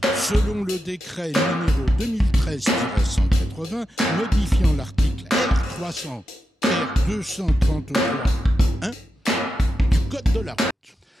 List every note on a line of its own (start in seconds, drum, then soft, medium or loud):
0.03 snare loud
0.03 clap medium
0.03 closed hi-hat medium
0.35 kick medium
0.35 closed hi-hat medium
0.69 closed hi-hat loud
1.01 closed hi-hat soft
1.34 snare loud
1.34 clap medium
1.34 closed hi-hat medium
1.68 kick medium
1.68 closed hi-hat medium
1.88 kick medium
2.00 closed hi-hat medium
2.20 kick medium
2.34 kick medium
2.34 closed hi-hat medium
2.66 snare loud
2.66 clap medium
2.66 closed hi-hat medium
2.97 kick medium
2.97 closed hi-hat medium
3.18 kick medium
3.32 kick loud
3.32 closed hi-hat medium
3.64 closed hi-hat medium
3.98 snare loud
3.98 clap medium
3.98 closed hi-hat medium
4.32 kick medium
4.32 closed hi-hat medium
4.52 kick medium
4.64 kick medium
4.64 closed hi-hat medium
4.98 kick medium
4.98 closed hi-hat medium
5.31 snare loud
5.31 clap medium
5.31 closed hi-hat medium
5.51 kick medium
5.63 open hi-hat soft
5.96 closed hi-hat medium
6.28 closed hi-hat medium
6.62 snare loud
6.62 clap medium
6.62 closed hi-hat medium
6.96 kick medium
6.96 closed hi-hat medium
7.28 closed hi-hat medium
7.48 kick medium
7.62 kick medium
7.62 closed hi-hat medium
7.94 snare loud
7.94 clap medium
7.94 closed hi-hat medium
8.25 kick medium
8.25 closed hi-hat medium
8.46 kick medium
8.59 kick loud
8.59 closed hi-hat medium
8.92 closed hi-hat medium
9.25 snare loud
9.25 clap medium
9.25 closed hi-hat medium
9.60 kick medium
9.60 closed hi-hat medium
9.80 kick medium
9.92 kick medium
9.92 closed hi-hat medium
10.26 kick medium
10.26 closed hi-hat medium
10.58 snare loud
10.58 clap medium
10.58 closed hi-hat medium